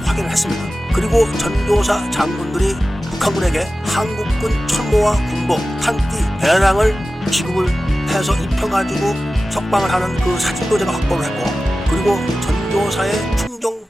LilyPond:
<<
  \new Staff \with { instrumentName = "Overdriven electric guitar" } { \time 4/4 \key e \major \tempo 4 = 142 gis'4. b'8 cis''8 cis''8 b'8 b'8~ | b'4. r2 r8 | gis'4. b'8 cis''8 cis''8 b'16 gis'8 fis'16 | gis'8 gis'2. r8 |
gis'4 r8 b'8 cis''8 cis''4 b'8 | e''2. b'4 | fis''4 e''4 dis''8 cis''4. | b'4 gis'8 a'4. b'4 | }
  \new Staff \with { instrumentName = "Overdriven electric guitar" } { \time 4/4 \key e \major r1 | r1 | r1 | r1 |
r1 | r1 | <b, e b e' fis'>2 <cis e gis cis' e'>2 | <e, b, e b e' fis'>4. <a, e a cis' a'>2~ <a, e a cis' a'>8 | }
  \new Staff \with { instrumentName = "Overdriven electric guitar" } { \clef bass \time 4/4 \key e \major e,8 e,8 g,8 e,8 e,8 d4 e,8 | b,4 d4 e,8 g,8 e,8 e,8 | e,8 e,8 g,8 e,8 e,8 d4 e,8 | b,4 d4 e,8 g,8 e,8 e,8 |
e,8 e,8 g,8 e,8 e,8 d4 e,8 | b,4 d4 a,4 e,4 | b,8 e8 e8 b8 cis8 gis8 e'8 cis'8 | e,8 b,8 e8 a,8 e8 b8 e'8 cis'8 | }
  \new Staff \with { instrumentName = "Picked electric bass" } { \clef bass \time 4/4 \key e \major e,,8 e,,8 g,,8 e,,8 e,,8 d,4 e,,8 | b,,4 d,4 e,,8 g,,8 e,,8 e,,8 | e,,8 e,,8 g,,8 e,,8 e,,8 d,4 e,,8 | b,,4 d,4 e,,8 g,,8 e,,8 e,,8 |
e,,8 e,,8 g,,8 e,,8 e,,8 d,4 e,,8 | b,,4 d,4 a,,4 e,,4 | b,,8 b,,8 b,,8 b,,8 cis,8 gis,8 cis,8 fis,8 | e,,8 e,,8 b,,8 a,,8 e,8 a,,8 e,,8 a,,8 | }
  \new DrumStaff \with { instrumentName = "Drums" } \drummode { \time 4/4 <hh bd>8 hh8 <hh sn>8 hh8 <hh bd>8 <hh bd>8 <hh sn>8 <hh bd>8 | <hh bd>8 hh8 <hh sn>8 hh8 <hh bd>8 <hh bd>8 sn16 sn16 sn16 sn16 | <hh bd>8 hh8 <hh sn>8 hh8 <hh bd>8 <hh bd>8 <hh sn>8 <hh bd>8 | <hh bd>8 hh8 <hh sn>8 hh8 <hh bd>8 <hh bd>8 <hh sn>8 <hh bd>8 |
<hh bd>8 hh8 <hh sn>8 hh8 <hh bd>8 <hh bd>8 <hh sn>8 <hh bd>8 | <hh bd>8 hh8 <hh sn>8 hh8 <hh bd>8 hh8 <hh sn>8 hh8 | <cymc bd>8 cymr8 <cymr sn>8 cymr8 <bd cymr>8 cymr8 <cymr sn>8 <bd cymr>8 | <bd cymr>8 cymr8 <cymr sn>8 <bd cymr sn>8 cymr8 cymr8 <cymr sn>8 <bd cymr>8 | }
>>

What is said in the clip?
확인을 했습니다. 그리고 전교사 장군들이 북한군에게 한국군 철모와 군복, 탄띠, 배낭을 지급을 해서 입혀가지고 석방을 하는 그 사진도 제가 확보를 했고 그리고 전교사의 충정